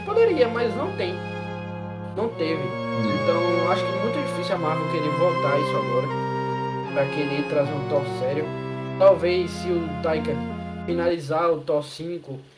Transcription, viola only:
0.09 2.31 F3 soft
2.35 2.73 F#3 medium
2.71 3.09 A#3 medium
3.08 3.44 G#3 medium
3.45 3.85 F#3 medium
3.83 4.61 F3 medium
4.60 4.97 E3 medium
4.99 5.38 E3 medium
5.37 6.11 G3 medium
6.12 6.90 G3 soft
6.89 7.67 F3 medium
7.66 8.04 F#3 medium
8.05 8.47 F#3 soft
8.46 9.28 G3 soft
9.27 10.00 G#3 soft
10.09 10.51 A#3 soft
10.50 10.92 G#3 soft
10.91 11.10 C4 soft

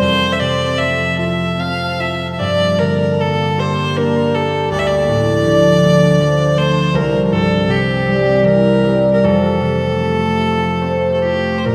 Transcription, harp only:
0.00 2.45 F2 medium
0.00 1.59 C4 medium
0.41 2.45 C3 soft
0.79 3.25 A3 soft
1.19 1.99 F4 soft
1.59 4.59 C4 soft
2.00 4.52 F4 soft
2.40 4.76 G2 medium
2.80 4.76 D3 soft
3.19 5.15 A#3 soft
3.58 4.35 G4 soft
3.97 6.77 D4 soft
4.35 6.71 G4 soft
4.72 6.99 D2 medium
5.09 5.51 A2 soft
5.47 6.99 D3 medium
5.84 6.57 A3 soft
6.20 6.99 F3 medium
6.58 9.90 A3 medium
6.94 9.27 C2 medium
7.32 7.74 G2 soft
7.68 9.27 C3 medium
8.08 8.83 G3 medium
8.44 9.27 E3 medium
8.84 9.27 G3 medium
9.23 11.70 F2 medium
9.61 11.70 C3 soft
10.01 11.72 A3 soft
10.40 11.24 F4 soft
10.82 11.75 C4 soft
10.82 11.75 C5 medium
11.25 11.75 F4 soft
11.66 11.75 A#2 medium

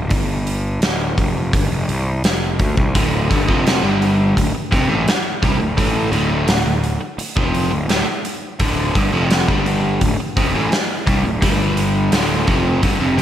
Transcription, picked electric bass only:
0.11 0.78 G1 medium
0.81 1.15 D1 medium
1.18 1.51 F1 medium
1.54 1.70 G1 medium
1.71 1.87 F1 medium
1.89 2.22 C2 medium
2.24 2.57 F1 medium
2.60 2.76 D2 medium
2.77 2.94 C2 medium
2.95 3.28 D1 medium
3.31 3.47 G1 medium
3.49 3.81 F1 medium
3.83 4.33 G1 medium
4.37 4.53 D1 medium
4.54 muted picked electric bass stroke soft
4.72 4.88 F1 medium
4.88 5.05 A1 medium
5.06 muted picked electric bass stroke soft
5.43 5.59 C2 medium
5.59 5.76 D1 medium
5.78 6.11 A1 medium
6.12 6.46 D1 medium
6.47 6.64 D1 medium
6.65 6.98 D1 medium
7.00 muted picked electric bass stroke soft
7.18 muted picked electric bass stroke soft
7.37 7.70 F1 medium
7.71 7.88 D1 medium
7.88 8.05 D1 medium
8.05 muted picked electric bass stroke soft
8.60 8.93 D1 medium
8.95 9.11 G1 medium
9.12 9.45 F1 medium
9.48 9.98 G1 medium
10.01 10.18 D1 medium
10.18 muted picked electric bass stroke soft
10.37 10.53 F1 medium
10.53 10.70 A1 medium
10.71 muted picked electric bass stroke soft
11.07 11.23 C2 medium
11.24 11.41 D1 medium
11.42 12.09 G1 medium
12.13 12.46 D1 medium
12.48 12.81 F1 medium
12.83 12.99 G1 medium
13.00 13.17 F1 medium
13.18 13.21 C2 medium

